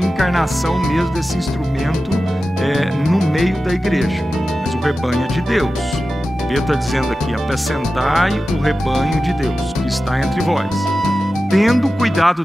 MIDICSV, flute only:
0, 0, Header, 1, 2, 480
1, 0, Start_track
1, 0, Key_signature, 0, "major"
1, 0, Tempo, 638298
1, 1583, Time_signature, 4, 2, 24, 8
1, 9196, End_track
2, 0, Start_track
2, 0, Title_t, "Flute"
2, 0, Program_c, 0, 73
2, 0, Note_on_c, 0, 79, 80
2, 284, Note_on_c, 0, 81, 90
2, 295, Note_off_c, 0, 79, 0
2, 387, Note_on_c, 0, 83, 110
2, 398, Note_off_c, 0, 81, 0
2, 866, Note_on_c, 0, 81, 89
2, 877, Note_off_c, 0, 83, 0
2, 978, Note_on_c, 0, 77, 72
2, 989, Note_off_c, 0, 81, 0
2, 1340, Note_off_c, 0, 77, 0
2, 1580, Note_on_c, 0, 76, 74
2, 1707, Note_on_c, 0, 78, 81
2, 1718, Note_off_c, 0, 76, 0
2, 1814, Note_on_c, 0, 80, 82
2, 1826, Note_off_c, 0, 78, 0
2, 2292, Note_off_c, 0, 80, 0
2, 2297, Note_on_c, 0, 81, 88
2, 2410, Note_on_c, 0, 78, 83
2, 2421, Note_off_c, 0, 81, 0
2, 3016, Note_off_c, 0, 78, 0
2, 3025, Note_on_c, 0, 80, 88
2, 3261, Note_on_c, 0, 81, 104
2, 3272, Note_off_c, 0, 80, 0
2, 3621, Note_off_c, 0, 81, 0
2, 3631, Note_on_c, 0, 79, 92
2, 3676, Note_off_c, 0, 79, 0
2, 3745, Note_on_c, 0, 79, 81
2, 3790, Note_off_c, 0, 79, 0
2, 3859, Note_on_c, 0, 81, 96
2, 4083, Note_off_c, 0, 81, 0
2, 4121, Note_on_c, 0, 83, 91
2, 4167, Note_off_c, 0, 83, 0
2, 4230, Note_on_c, 0, 79, 90
2, 4275, Note_off_c, 0, 79, 0
2, 4343, Note_on_c, 0, 77, 99
2, 4677, Note_off_c, 0, 77, 0
2, 4699, Note_on_c, 0, 79, 94
2, 4923, Note_off_c, 0, 79, 0
2, 4951, Note_on_c, 0, 79, 90
2, 5170, Note_off_c, 0, 79, 0
2, 5182, Note_on_c, 0, 81, 99
2, 5517, Note_off_c, 0, 81, 0
2, 5554, Note_on_c, 0, 79, 82
2, 5660, Note_off_c, 0, 79, 0
2, 5667, Note_on_c, 0, 79, 73
2, 5770, Note_off_c, 0, 79, 0
2, 5775, Note_on_c, 0, 81, 80
2, 6031, Note_on_c, 0, 83, 85
2, 6042, Note_off_c, 0, 81, 0
2, 6137, Note_off_c, 0, 83, 0
2, 6142, Note_on_c, 0, 79, 72
2, 6253, Note_off_c, 0, 79, 0
2, 6613, Note_on_c, 0, 79, 115
2, 7067, Note_off_c, 0, 79, 0
2, 7343, Note_on_c, 0, 76, 82
2, 7458, Note_on_c, 0, 77, 82
2, 7469, Note_off_c, 0, 76, 0
2, 7568, Note_on_c, 0, 79, 89
2, 7579, Note_off_c, 0, 77, 0
2, 7933, Note_on_c, 0, 81, 97
2, 7944, Note_off_c, 0, 79, 0
2, 8041, Note_on_c, 0, 83, 118
2, 8052, Note_off_c, 0, 81, 0
2, 8521, Note_off_c, 0, 83, 0
2, 8525, Note_on_c, 0, 79, 83
2, 8642, Note_on_c, 0, 76, 75
2, 8653, Note_off_c, 0, 79, 0
2, 9012, Note_off_c, 0, 76, 0
2, 9196, End_track
0, 0, End_of_file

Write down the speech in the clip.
encarnação mesmo desse instrumento é, no meio da igreja. Mas o rebanho é de Deus. Pedro está dizendo aqui: apacentai o rebanho de Deus, que está entre vós, tendo cuidado